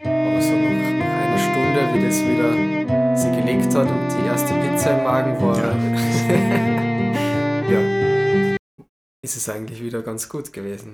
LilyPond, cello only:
\new Staff \with { instrumentName = "Cello" } { \time 3/4 \key c \minor \tempo 4 = 63 ees'4 f'4 ees'4 | b4 d'4. r8 | bes4. d'8 g'4 | }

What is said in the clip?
Aber so nach, nach einer Stunde, wie das wieder sie gelegt hat und die erste Pizza im Magen war, Ja. ja, ist es eigentlich wieder ganz gut gewesen.